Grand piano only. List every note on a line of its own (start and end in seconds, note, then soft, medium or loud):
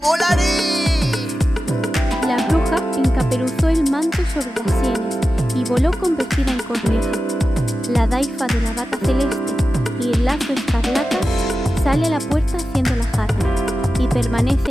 0.00 0.26 G3 medium
0.00 0.27 C4 medium
0.00 0.28 D4 medium
0.00 0.32 E4 medium
0.00 0.30 B4 medium
0.29 1.64 G3 medium
0.29 1.65 C4 medium
0.29 1.66 D4 medium
0.34 1.66 E4 medium
0.34 1.67 D5 medium
1.67 2.45 G3 medium
1.67 2.47 C4 medium
1.67 2.50 D4 medium
1.67 2.49 E4 medium
1.67 2.51 B4 medium
1.96 2.11 E5 medium
1.96 2.11 G5 medium
2.12 2.23 G5 medium
2.12 2.22 B5 medium
2.23 2.38 F#5 medium
2.23 2.38 A5 medium
2.39 2.65 E5 medium
2.39 2.65 G5 medium
2.47 4.62 G3 medium
2.47 4.63 C4 medium
2.47 4.64 E4 medium
2.52 4.65 F4 medium
2.52 4.66 A4 medium
4.65 6.81 G3 medium
4.65 6.82 C4 medium
4.65 6.82 E4 medium
4.70 6.83 F4 medium
4.70 6.84 A4 medium
6.83 8.99 G3 medium
6.83 9.00 C4 medium
6.83 9.01 D4 medium
6.88 9.02 E4 medium
6.88 9.02 B4 medium
9.01 10.90 G3 medium
9.01 10.91 C4 medium
9.01 10.92 D4 medium
9.07 10.93 E4 medium
9.07 10.94 G4 medium
10.84 10.95 D5 medium
10.84 10.95 F#5 medium
10.96 11.11 C5 medium
10.96 11.11 E5 medium
11.12 11.38 B4 medium
11.12 11.37 D5 medium
11.19 13.35 G3 medium
11.19 13.36 C4 medium
11.19 13.37 E4 medium
11.25 13.38 F4 medium
11.25 13.39 A4 medium
13.38 14.67 G3 medium
13.38 14.67 C4 medium
13.38 14.67 E4 medium
13.43 14.67 F4 medium
13.43 14.67 G4 medium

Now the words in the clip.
¡Volaré! La bruja encaperuzó el manto sobre las sienes y voló convertida en corneja. La daifa de la bata celeste y el lazo escarlata sale a la puerta haciendo la jarra y permanece